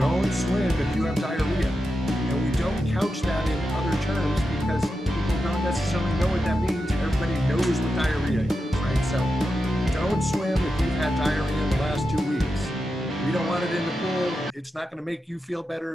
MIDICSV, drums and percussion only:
0, 0, Header, 1, 2, 480
1, 0, Start_track
1, 0, Tempo, 458365
1, 749, Time_signature, 4, 2, 24, 8
1, 15186, End_track
2, 0, Start_track
2, 0, Title_t, "Drums"
2, 11, Note_on_c, 9, 51, 61
2, 116, Note_off_c, 9, 51, 0
2, 244, Note_on_c, 9, 51, 74
2, 250, Note_on_c, 9, 38, 94
2, 349, Note_off_c, 9, 51, 0
2, 355, Note_off_c, 9, 38, 0
2, 498, Note_on_c, 9, 51, 63
2, 603, Note_off_c, 9, 51, 0
2, 731, Note_on_c, 9, 51, 88
2, 735, Note_on_c, 9, 36, 99
2, 836, Note_off_c, 9, 51, 0
2, 839, Note_off_c, 9, 36, 0
2, 976, Note_on_c, 9, 51, 64
2, 1081, Note_off_c, 9, 51, 0
2, 1216, Note_on_c, 9, 51, 88
2, 1223, Note_on_c, 9, 38, 109
2, 1321, Note_off_c, 9, 51, 0
2, 1327, Note_off_c, 9, 38, 0
2, 1459, Note_on_c, 9, 51, 65
2, 1461, Note_on_c, 9, 36, 101
2, 1563, Note_off_c, 9, 51, 0
2, 1566, Note_off_c, 9, 36, 0
2, 1699, Note_on_c, 9, 51, 88
2, 1703, Note_on_c, 9, 36, 100
2, 1803, Note_off_c, 9, 51, 0
2, 1807, Note_off_c, 9, 36, 0
2, 1931, Note_on_c, 9, 51, 73
2, 2036, Note_off_c, 9, 51, 0
2, 2175, Note_on_c, 9, 51, 81
2, 2181, Note_on_c, 9, 38, 94
2, 2279, Note_off_c, 9, 51, 0
2, 2286, Note_off_c, 9, 38, 0
2, 2413, Note_on_c, 9, 51, 70
2, 2517, Note_off_c, 9, 51, 0
2, 2655, Note_on_c, 9, 51, 93
2, 2663, Note_on_c, 9, 36, 88
2, 2760, Note_off_c, 9, 51, 0
2, 2767, Note_off_c, 9, 36, 0
2, 2905, Note_on_c, 9, 51, 68
2, 3010, Note_off_c, 9, 51, 0
2, 3155, Note_on_c, 9, 51, 94
2, 3161, Note_on_c, 9, 38, 111
2, 3259, Note_off_c, 9, 51, 0
2, 3266, Note_off_c, 9, 38, 0
2, 3387, Note_on_c, 9, 36, 98
2, 3388, Note_on_c, 9, 51, 65
2, 3492, Note_off_c, 9, 36, 0
2, 3492, Note_off_c, 9, 51, 0
2, 3626, Note_on_c, 9, 36, 102
2, 3631, Note_on_c, 9, 51, 84
2, 3731, Note_off_c, 9, 36, 0
2, 3736, Note_off_c, 9, 51, 0
2, 3868, Note_on_c, 9, 51, 69
2, 3973, Note_off_c, 9, 51, 0
2, 4105, Note_on_c, 9, 51, 82
2, 4111, Note_on_c, 9, 38, 102
2, 4210, Note_off_c, 9, 51, 0
2, 4216, Note_off_c, 9, 38, 0
2, 4346, Note_on_c, 9, 51, 64
2, 4450, Note_off_c, 9, 51, 0
2, 4577, Note_on_c, 9, 51, 81
2, 4582, Note_on_c, 9, 36, 101
2, 4682, Note_off_c, 9, 51, 0
2, 4687, Note_off_c, 9, 36, 0
2, 4820, Note_on_c, 9, 51, 63
2, 4925, Note_off_c, 9, 51, 0
2, 5051, Note_on_c, 9, 51, 90
2, 5058, Note_on_c, 9, 38, 105
2, 5156, Note_off_c, 9, 51, 0
2, 5162, Note_off_c, 9, 38, 0
2, 5301, Note_on_c, 9, 36, 92
2, 5304, Note_on_c, 9, 51, 61
2, 5406, Note_off_c, 9, 36, 0
2, 5409, Note_off_c, 9, 51, 0
2, 5544, Note_on_c, 9, 36, 93
2, 5550, Note_on_c, 9, 51, 88
2, 5649, Note_off_c, 9, 36, 0
2, 5655, Note_off_c, 9, 51, 0
2, 5791, Note_on_c, 9, 51, 70
2, 5896, Note_off_c, 9, 51, 0
2, 6038, Note_on_c, 9, 38, 49
2, 6143, Note_off_c, 9, 38, 0
2, 6148, Note_on_c, 9, 48, 58
2, 6253, Note_off_c, 9, 48, 0
2, 6275, Note_on_c, 9, 45, 81
2, 6379, Note_off_c, 9, 45, 0
2, 6398, Note_on_c, 9, 43, 79
2, 6503, Note_off_c, 9, 43, 0
2, 6509, Note_on_c, 9, 36, 93
2, 6525, Note_on_c, 9, 51, 87
2, 6614, Note_off_c, 9, 36, 0
2, 6630, Note_off_c, 9, 51, 0
2, 6762, Note_on_c, 9, 51, 76
2, 6866, Note_off_c, 9, 51, 0
2, 6997, Note_on_c, 9, 51, 98
2, 7003, Note_on_c, 9, 38, 110
2, 7101, Note_off_c, 9, 51, 0
2, 7108, Note_off_c, 9, 38, 0
2, 7224, Note_on_c, 9, 36, 107
2, 7231, Note_on_c, 9, 51, 72
2, 7329, Note_off_c, 9, 36, 0
2, 7336, Note_off_c, 9, 51, 0
2, 7464, Note_on_c, 9, 36, 100
2, 7468, Note_on_c, 9, 51, 93
2, 7569, Note_off_c, 9, 36, 0
2, 7573, Note_off_c, 9, 51, 0
2, 7701, Note_on_c, 9, 51, 75
2, 7806, Note_off_c, 9, 51, 0
2, 7946, Note_on_c, 9, 51, 85
2, 7952, Note_on_c, 9, 38, 88
2, 8051, Note_off_c, 9, 51, 0
2, 8057, Note_off_c, 9, 38, 0
2, 8191, Note_on_c, 9, 51, 64
2, 8296, Note_off_c, 9, 51, 0
2, 8418, Note_on_c, 9, 51, 80
2, 8420, Note_on_c, 9, 36, 97
2, 8523, Note_off_c, 9, 51, 0
2, 8525, Note_off_c, 9, 36, 0
2, 8658, Note_on_c, 9, 51, 64
2, 8763, Note_off_c, 9, 51, 0
2, 8899, Note_on_c, 9, 51, 90
2, 8905, Note_on_c, 9, 38, 116
2, 9004, Note_off_c, 9, 51, 0
2, 9010, Note_off_c, 9, 38, 0
2, 9140, Note_on_c, 9, 36, 94
2, 9140, Note_on_c, 9, 51, 64
2, 9244, Note_off_c, 9, 51, 0
2, 9245, Note_off_c, 9, 36, 0
2, 9378, Note_on_c, 9, 51, 89
2, 9381, Note_on_c, 9, 36, 101
2, 9483, Note_off_c, 9, 51, 0
2, 9485, Note_off_c, 9, 36, 0
2, 9616, Note_on_c, 9, 51, 71
2, 9721, Note_off_c, 9, 51, 0
2, 9849, Note_on_c, 9, 51, 77
2, 9856, Note_on_c, 9, 38, 104
2, 9954, Note_off_c, 9, 51, 0
2, 9960, Note_off_c, 9, 38, 0
2, 10093, Note_on_c, 9, 51, 68
2, 10198, Note_off_c, 9, 51, 0
2, 10341, Note_on_c, 9, 36, 104
2, 10344, Note_on_c, 9, 51, 88
2, 10446, Note_off_c, 9, 36, 0
2, 10448, Note_off_c, 9, 51, 0
2, 10578, Note_on_c, 9, 51, 67
2, 10682, Note_off_c, 9, 51, 0
2, 10819, Note_on_c, 9, 51, 93
2, 10825, Note_on_c, 9, 38, 115
2, 10923, Note_off_c, 9, 51, 0
2, 10930, Note_off_c, 9, 38, 0
2, 11062, Note_on_c, 9, 36, 97
2, 11064, Note_on_c, 9, 51, 74
2, 11167, Note_off_c, 9, 36, 0
2, 11169, Note_off_c, 9, 51, 0
2, 11294, Note_on_c, 9, 51, 89
2, 11303, Note_on_c, 9, 36, 100
2, 11399, Note_off_c, 9, 51, 0
2, 11408, Note_off_c, 9, 36, 0
2, 11542, Note_on_c, 9, 51, 70
2, 11647, Note_off_c, 9, 51, 0
2, 11782, Note_on_c, 9, 51, 90
2, 11788, Note_on_c, 9, 38, 99
2, 11887, Note_off_c, 9, 51, 0
2, 11893, Note_off_c, 9, 38, 0
2, 12024, Note_on_c, 9, 51, 76
2, 12129, Note_off_c, 9, 51, 0
2, 12268, Note_on_c, 9, 36, 106
2, 12271, Note_on_c, 9, 51, 86
2, 12373, Note_off_c, 9, 36, 0
2, 12375, Note_off_c, 9, 51, 0
2, 12514, Note_on_c, 9, 51, 69
2, 12618, Note_off_c, 9, 51, 0
2, 12751, Note_on_c, 9, 51, 92
2, 12757, Note_on_c, 9, 38, 112
2, 12856, Note_off_c, 9, 51, 0
2, 12862, Note_off_c, 9, 38, 0
2, 12990, Note_on_c, 9, 36, 102
2, 12994, Note_on_c, 9, 51, 64
2, 13095, Note_off_c, 9, 36, 0
2, 13099, Note_off_c, 9, 51, 0
2, 15186, End_track
0, 0, End_of_file